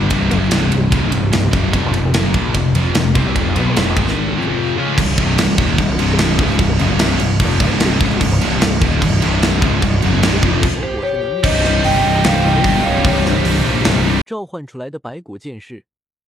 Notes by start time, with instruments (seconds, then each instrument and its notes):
Already playing: distorted electric guitar D3 G3
0.10 picked electric bass C1, distorted electric guitar C2 G2 C3, kick, ride
0.30 picked electric bass F#1, distorted electric guitar F#2 C#3 F#3, ride
0.51 picked electric bass C1, distorted electric guitar C2 G2 C3, snare, ride
0.71 picked electric bass C1, distorted electric guitar C2 G2, ride
0.91 picked electric bass C#1, distorted electric guitar C#2 G#2 C#3, kick, ride
1.11 picked electric bass C1, distorted electric guitar C2 G2, ride
1.32 picked electric bass C1, distorted electric guitar C2 G2, snare, ride
1.51 picked electric bass F#1, distorted electric guitar F#2 C#3 F#3, kick, ride
1.72 picked electric bass F1, distorted electric guitar F2 C3 F3, kick, ride
1.93 picked electric bass F1, distorted electric guitar F2 C3, ride
2.13 picked electric bass F#1, distorted electric guitar F#2 C#3 F#3, snare, ride
2.34 picked electric bass A#1, distorted electric guitar A#2 F3 A#3, kick, ride
2.54 picked electric bass F1, distorted electric guitar F2 C3, kick, ride
2.74 picked electric bass F1, distorted electric guitar F2 C3 F3, ride
2.95 picked electric bass F1, distorted electric guitar F2 C3, snare, ride
3.15 picked electric bass C2, distorted electric guitar C3 G3 C4, kick, ride
3.35 picked electric bass F1, distorted electric guitar F2 C3 F3, kick, ride
3.56 picked electric bass B1, distorted electric guitar B2 F#3 B3, ride
3.76 picked electric bass F1, distorted electric guitar F2 C3 F3, snare, ride
3.96 picked electric bass G#1, distorted electric guitar G#2 D#3 G#3, kick, ride
4.08 snare
4.36 distorted electric guitar F2 C3 F3
4.77 distorted electric guitar C#3 G#3 C#4
4.98 picked electric bass C1, distorted electric guitar C2 G2, kick, crash
5.18 picked electric bass C1, distorted electric guitar C2 G2 C3, kick, crash
5.38 picked electric bass C1, distorted electric guitar C2 G2, snare, crash
5.58 picked electric bass D#1, distorted electric guitar D#2 A#2 D#3, kick, crash
5.78 picked electric bass C1, distorted electric guitar C2 G2, kick, crash
5.99 picked electric bass C1, distorted electric guitar C2 G2 C3, crash
6.18 snare, crash
6.38 picked electric bass C#1, distorted electric guitar C#2 G#2 C#3, kick, crash
6.59 picked electric bass C1, distorted electric guitar C2 G2, kick, crash
6.79 picked electric bass F#1, distorted electric guitar F#2 C#3 F#3, crash
6.99 picked electric bass C1, distorted electric guitar C2 G2 C3, snare, crash
7.20 picked electric bass C1, distorted electric guitar C2 G2, crash
7.40 picked electric bass F1, distorted electric guitar F2 C3 F3, kick, crash
7.59 picked electric bass C#1, distorted electric guitar C#2 G#2 C#3, kick, crash
7.80 picked electric bass C1, distorted electric guitar C2 G2 C3, snare, crash
8.00 picked electric bass C#1, distorted electric guitar C#2 G#2 C#3, kick, crash
8.21 picked electric bass C1, distorted electric guitar C2 G2, kick, crash
8.41 picked electric bass C1, distorted electric guitar C2 G2 C3, crash
8.61 picked electric bass C1, distorted electric guitar C2 G2, snare, crash
8.81 picked electric bass D#1, distorted electric guitar D#2 A#2 D#3, kick, crash
9.01 picked electric bass C1, distorted electric guitar C2 G2, kick, crash
9.20 picked electric bass C1, distorted electric guitar C2 G2 C3, crash
9.43 snare, crash
9.62 picked electric bass C#1, distorted electric guitar C#2 G#2 C#3, kick, crash
9.82 picked electric bass C1, distorted electric guitar C2 G2, kick, crash
10.02 picked electric bass F#1, distorted electric guitar F#2 C#3 F#3, crash
10.23 picked electric bass C1, distorted electric guitar C2 G2 C3, snare, crash
10.43 picked electric bass F1, distorted electric guitar F2 C3 F3, kick, crash
10.63 kick, crash
10.82 lead electric guitar G4, vibraphone C5
11.03 lead electric guitar G4, vibraphone C#5
11.43 picked electric bass C1, distorted electric guitar C2 G2 G3 D#4, lead electric guitar C5, vibraphone D#5, kick, crash
11.51 distorted electric guitar C2 G2 G3 D#4
11.59 distorted electric guitar C2 G2 G3 D#4
11.65 distorted electric guitar C2 G2 G3 D#4, snare
11.74 distorted electric guitar C2 G2 G3 D#4
11.81 picked electric bass G1, distorted electric guitar C2 G2 G3 D#4, lead electric guitar D#5, vibraphone G5, open hi-hat
11.89 distorted electric guitar C2 G2 G3 D#4
11.96 distorted electric guitar C2 G2 G3 D#4
12.04 picked electric bass C1, distorted electric guitar C2 G2 G3 D#4
12.12 distorted electric guitar C2 G2 G3 D#4
12.19 distorted electric guitar C2 G2 G3 D#4
12.24 picked electric bass C1, distorted electric guitar C2 G3, lead electric guitar C5, vibraphone F5, snare, open hi-hat
12.29 distorted electric guitar G2 D#4
12.34 distorted electric guitar C2 G2 G3 D#4
12.43 distorted electric guitar C2 G2 G3 D#4, lead electric guitar D#5, vibraphone G5
12.50 distorted electric guitar C2 G2 G3 D#4
12.57 distorted electric guitar C2 G2 G3 D#4
12.64 picked electric bass G1, distorted electric guitar C2 G2 G3 D#4, kick, open hi-hat
12.73 distorted electric guitar C2 G2 G3 D#4
12.81 picked electric bass C1, distorted electric guitar C2 G2 G3 D#4, vibraphone F5
12.85 distorted electric guitar C2 G2 G3, lead electric guitar C#5
12.89 distorted electric guitar D#4
12.96 distorted electric guitar C2 G2 G3 D#4
13.04 picked electric bass C1, distorted electric guitar C2 G2 G3 D#4, lead electric guitar G4, vibraphone C#5, kick, open hi-hat
13.12 distorted electric guitar C2 G2 G3 D#4
13.19 distorted electric guitar C2 G2 G3 D#4
13.24 picked electric bass C1, distorted electric guitar G3, lead electric guitar G4, vibraphone C5, snare
13.28 distorted electric guitar C2 G2 D#4
13.35 distorted electric guitar C2 G2 G3 D#4
13.43 picked electric bass C1, distorted electric guitar C2 G2 G3 D#4, open hi-hat
13.51 distorted electric guitar C2 G2 G3 D#4
13.59 distorted electric guitar C2 G2 G3 D#4
13.64 picked electric bass A#1, distorted electric guitar C2 G3 D#4
13.68 distorted electric guitar G2
13.73 distorted electric guitar C2 G2 G3 D#4
13.81 picked electric bass C1, distorted electric guitar C2 G2 G3 D#4, open hi-hat
13.85 distorted electric guitar C2 G3 D#4, snare
13.90 distorted electric guitar G2
13.96 distorted electric guitar C2 G2 G3 D#4
14.03 distorted electric guitar C2 G2 G3 D#4
14.11 distorted electric guitar C2 G2 G3 D#4